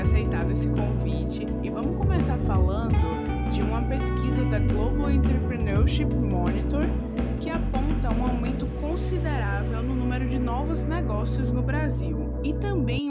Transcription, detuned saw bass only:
0, 0, Header, 1, 2, 480
1, 0, Start_track
1, 0, Key_signature, 2, "minor"
1, 0, Tempo, 714286
1, 24, Time_signature, 4, 2, 24, 8
1, 8728, End_track
2, 0, Start_track
2, 0, Title_t, "Detuned saw bass"
2, 0, Program_c, 0, 39
2, 0, Note_on_c, 0, 35, 107
2, 251, Note_off_c, 0, 35, 0
2, 278, Note_on_c, 0, 35, 95
2, 859, Note_off_c, 0, 35, 0
2, 998, Note_on_c, 0, 35, 77
2, 1109, Note_off_c, 0, 35, 0
2, 1232, Note_on_c, 0, 35, 86
2, 1365, Note_on_c, 0, 38, 89
2, 1375, Note_off_c, 0, 35, 0
2, 1569, Note_off_c, 0, 38, 0
2, 1608, Note_on_c, 0, 30, 82
2, 1697, Note_off_c, 0, 30, 0
2, 1849, Note_on_c, 0, 35, 109
2, 1937, Note_off_c, 0, 35, 0
2, 2198, Note_on_c, 0, 35, 93
2, 3044, Note_on_c, 0, 30, 100
2, 3054, Note_off_c, 0, 35, 0
2, 3367, Note_off_c, 0, 30, 0
2, 3396, Note_on_c, 0, 38, 90
2, 3605, Note_off_c, 0, 38, 0
2, 3634, Note_on_c, 0, 40, 82
2, 3747, Note_off_c, 0, 40, 0
2, 3766, Note_on_c, 0, 35, 105
2, 4088, Note_off_c, 0, 35, 0
2, 4111, Note_on_c, 0, 35, 99
2, 4696, Note_off_c, 0, 35, 0
2, 4831, Note_on_c, 0, 35, 78
2, 4945, Note_off_c, 0, 35, 0
2, 5070, Note_on_c, 0, 30, 81
2, 5185, Note_off_c, 0, 30, 0
2, 5203, Note_on_c, 0, 30, 95
2, 5526, Note_off_c, 0, 30, 0
2, 5547, Note_on_c, 0, 33, 95
2, 5760, Note_off_c, 0, 33, 0
2, 5790, Note_on_c, 0, 35, 74
2, 8728, Note_off_c, 0, 35, 0
2, 8728, End_track
0, 0, End_of_file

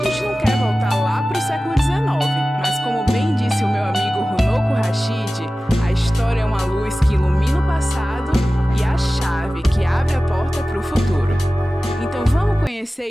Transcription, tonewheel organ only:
0, 0, Header, 1, 2, 480
1, 0, Start_track
1, 0, Tempo, 874636
1, 2410, Time_signature, 12, 3, 24, 8
1, 6953, End_track
2, 0, Start_track
2, 0, Title_t, "Tonewheel organ"
2, 0, Program_c, 0, 16
2, 0, Note_on_c, 0, 49, 64
2, 0, Note_on_c, 0, 63, 63
2, 0, Note_on_c, 0, 69, 66
2, 0, Note_on_c, 0, 71, 64
2, 2382, Note_off_c, 0, 49, 0
2, 2382, Note_off_c, 0, 63, 0
2, 2384, Note_off_c, 0, 69, 0
2, 2384, Note_off_c, 0, 71, 0
2, 2401, Note_on_c, 0, 61, 65
2, 2401, Note_on_c, 0, 67, 70
2, 2401, Note_on_c, 0, 69, 63
2, 2401, Note_on_c, 0, 71, 67
2, 5264, Note_off_c, 0, 61, 0
2, 5264, Note_off_c, 0, 69, 0
2, 5265, Note_off_c, 0, 67, 0
2, 5265, Note_off_c, 0, 71, 0
2, 5287, Note_on_c, 0, 74, 67
2, 5289, Note_on_c, 0, 66, 69
2, 5291, Note_on_c, 0, 68, 65
2, 5292, Note_on_c, 0, 64, 67
2, 6953, Note_off_c, 0, 64, 0
2, 6953, Note_off_c, 0, 66, 0
2, 6953, Note_off_c, 0, 68, 0
2, 6953, Note_off_c, 0, 74, 0
2, 6953, End_track
0, 0, End_of_file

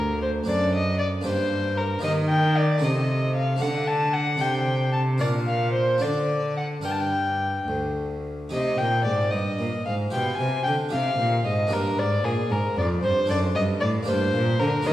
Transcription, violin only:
0, 0, Header, 1, 2, 480
1, 0, Start_track
1, 0, Key_signature, -2, "minor"
1, 0, Tempo, 524017
1, 438, Time_signature, 6, 3, 24, 8
1, 4277, Tempo, 539568
1, 5717, Tempo, 554529
1, 7653, Key_signature, -3, "minor"
1, 8117, Tempo, 526778
1, 13458, End_track
2, 0, Start_track
2, 0, Title_t, "Violin"
2, 0, Program_c, 0, 40
2, 0, Note_on_c, 0, 70, 60
2, 190, Note_off_c, 0, 70, 0
2, 202, Note_on_c, 0, 72, 69
2, 276, Note_off_c, 0, 72, 0
2, 440, Note_on_c, 0, 74, 68
2, 673, Note_off_c, 0, 74, 0
2, 685, Note_on_c, 0, 75, 73
2, 897, Note_off_c, 0, 75, 0
2, 903, Note_on_c, 0, 74, 80
2, 976, Note_off_c, 0, 74, 0
2, 1157, Note_on_c, 0, 72, 77
2, 1623, Note_on_c, 0, 70, 72
2, 1637, Note_off_c, 0, 72, 0
2, 1863, Note_off_c, 0, 70, 0
2, 1868, Note_on_c, 0, 75, 78
2, 1941, Note_off_c, 0, 75, 0
2, 2098, Note_on_c, 0, 79, 79
2, 2358, Note_on_c, 0, 74, 71
2, 2372, Note_off_c, 0, 79, 0
2, 2598, Note_on_c, 0, 75, 63
2, 2611, Note_off_c, 0, 74, 0
2, 3067, Note_off_c, 0, 75, 0
2, 3072, Note_on_c, 0, 77, 68
2, 3312, Note_on_c, 0, 78, 68
2, 3326, Note_off_c, 0, 77, 0
2, 3548, Note_on_c, 0, 81, 77
2, 3562, Note_off_c, 0, 78, 0
2, 3787, Note_on_c, 0, 78, 77
2, 3801, Note_off_c, 0, 81, 0
2, 4037, Note_on_c, 0, 79, 67
2, 4051, Note_off_c, 0, 78, 0
2, 4500, Note_off_c, 0, 79, 0
2, 4505, Note_on_c, 0, 81, 70
2, 4576, Note_off_c, 0, 81, 0
2, 4753, Note_on_c, 0, 74, 72
2, 4824, Note_off_c, 0, 74, 0
2, 4991, Note_on_c, 0, 77, 72
2, 5217, Note_off_c, 0, 77, 0
2, 5222, Note_on_c, 0, 72, 75
2, 5475, Note_on_c, 0, 74, 60
2, 5488, Note_off_c, 0, 72, 0
2, 5958, Note_off_c, 0, 74, 0
2, 5962, Note_on_c, 0, 78, 63
2, 6031, Note_off_c, 0, 78, 0
2, 6199, Note_on_c, 0, 79, 62
2, 6256, Note_on_c, 0, 81, 50
2, 6269, Note_off_c, 0, 79, 0
2, 6326, Note_on_c, 0, 79, 64
2, 6339, Note_off_c, 0, 81, 0
2, 6926, Note_off_c, 0, 79, 0
2, 7647, Note_on_c, 0, 75, 69
2, 7873, Note_on_c, 0, 79, 70
2, 7886, Note_off_c, 0, 75, 0
2, 8101, Note_off_c, 0, 79, 0
2, 8107, Note_on_c, 0, 74, 66
2, 8344, Note_on_c, 0, 75, 58
2, 8357, Note_off_c, 0, 74, 0
2, 8837, Note_off_c, 0, 75, 0
2, 8842, Note_on_c, 0, 77, 68
2, 8915, Note_off_c, 0, 77, 0
2, 9084, Note_on_c, 0, 79, 66
2, 9304, Note_off_c, 0, 79, 0
2, 9310, Note_on_c, 0, 80, 75
2, 9549, Note_off_c, 0, 80, 0
2, 9554, Note_on_c, 0, 79, 77
2, 9627, Note_off_c, 0, 79, 0
2, 9811, Note_on_c, 0, 77, 76
2, 10286, Note_off_c, 0, 77, 0
2, 10303, Note_on_c, 0, 75, 67
2, 10547, Note_on_c, 0, 70, 70
2, 10561, Note_off_c, 0, 75, 0
2, 10784, Note_on_c, 0, 74, 73
2, 10798, Note_off_c, 0, 70, 0
2, 11024, Note_on_c, 0, 68, 70
2, 11037, Note_off_c, 0, 74, 0
2, 11267, Note_on_c, 0, 70, 61
2, 11281, Note_off_c, 0, 68, 0
2, 11503, Note_off_c, 0, 70, 0
2, 11508, Note_on_c, 0, 74, 70
2, 11581, Note_off_c, 0, 74, 0
2, 11731, Note_on_c, 0, 72, 77
2, 11970, Note_off_c, 0, 72, 0
2, 11982, Note_on_c, 0, 74, 79
2, 12055, Note_off_c, 0, 74, 0
2, 12209, Note_on_c, 0, 75, 81
2, 12281, Note_off_c, 0, 75, 0
2, 12440, Note_on_c, 0, 74, 78
2, 12513, Note_off_c, 0, 74, 0
2, 12686, Note_on_c, 0, 72, 81
2, 13159, Note_on_c, 0, 70, 78
2, 13173, Note_off_c, 0, 72, 0
2, 13406, Note_on_c, 0, 75, 84
2, 13419, Note_off_c, 0, 70, 0
2, 13458, Note_off_c, 0, 75, 0
2, 13458, End_track
0, 0, End_of_file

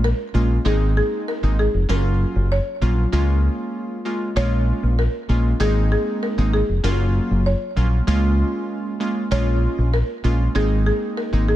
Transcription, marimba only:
0, 0, Header, 1, 2, 480
1, 0, Start_track
1, 0, Key_signature, -5, "major"
1, 0, Tempo, 618557
1, 1466, Time_signature, 4, 2, 24, 8
1, 8968, End_track
2, 0, Start_track
2, 0, Title_t, "Marimba"
2, 0, Program_c, 0, 12
2, 34, Note_on_c, 0, 70, 102
2, 479, Note_off_c, 0, 70, 0
2, 513, Note_on_c, 0, 68, 90
2, 745, Note_off_c, 0, 68, 0
2, 754, Note_on_c, 0, 68, 85
2, 996, Note_on_c, 0, 70, 96
2, 997, Note_off_c, 0, 68, 0
2, 1236, Note_on_c, 0, 68, 86
2, 1238, Note_off_c, 0, 70, 0
2, 1454, Note_off_c, 0, 68, 0
2, 1476, Note_on_c, 0, 70, 91
2, 1954, Note_on_c, 0, 73, 93
2, 1965, Note_off_c, 0, 70, 0
2, 3119, Note_off_c, 0, 73, 0
2, 3389, Note_on_c, 0, 73, 115
2, 3836, Note_off_c, 0, 73, 0
2, 3871, Note_on_c, 0, 70, 102
2, 4351, Note_on_c, 0, 68, 95
2, 4362, Note_off_c, 0, 70, 0
2, 4572, Note_off_c, 0, 68, 0
2, 4593, Note_on_c, 0, 68, 88
2, 4833, Note_on_c, 0, 70, 94
2, 4836, Note_off_c, 0, 68, 0
2, 5071, Note_on_c, 0, 68, 92
2, 5076, Note_off_c, 0, 70, 0
2, 5292, Note_off_c, 0, 68, 0
2, 5311, Note_on_c, 0, 70, 95
2, 5791, Note_on_c, 0, 73, 91
2, 5803, Note_off_c, 0, 70, 0
2, 6957, Note_off_c, 0, 73, 0
2, 7230, Note_on_c, 0, 73, 105
2, 7710, Note_on_c, 0, 70, 97
2, 7722, Note_off_c, 0, 73, 0
2, 8157, Note_off_c, 0, 70, 0
2, 8192, Note_on_c, 0, 68, 94
2, 8421, Note_off_c, 0, 68, 0
2, 8431, Note_on_c, 0, 68, 88
2, 8671, Note_on_c, 0, 70, 91
2, 8675, Note_off_c, 0, 68, 0
2, 8913, Note_on_c, 0, 68, 90
2, 8916, Note_off_c, 0, 70, 0
2, 8968, Note_off_c, 0, 68, 0
2, 8968, End_track
0, 0, End_of_file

